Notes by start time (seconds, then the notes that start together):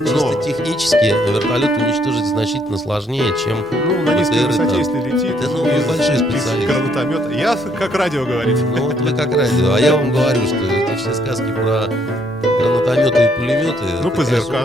0.05 E3 G#4 B4 E5
0.40 E5
0.58 E3
0.91 D5 E5
1.09 E3 B4
1.27 G4
1.44 E4
1.62 D4
1.79 D4
3.18 E3 G#4
3.54 E4
3.72 E3 F#4
3.90 C#4
4.06 D4
4.59 B3
5.10 B3
5.28 E3
5.63 D4 G#4
5.80 E3
5.99 D4
6.15 B3 E4
6.32 E3 D4
6.51 G4
6.68 G#3 D4
6.85 E3
7.38 E3
7.74 G#3
7.91 E3
8.25 D4
8.43 B2 A3
8.97 B2
9.32 A4
9.48 B2
9.82 D4 A4
10.01 B2
10.17 D4
10.35 E4
10.52 A2 C#4
10.69 G4
10.87 C#4 E4
11.04 A2
11.38 C#4
11.55 A2
11.91 C#4
12.08 A2
12.43 B4
12.60 E3 E4 G#4
12.96 D5
13.12 E3 D5
13.49 D5
13.65 E3 E5
14.00 G#4
14.17 E3
14.51 G#4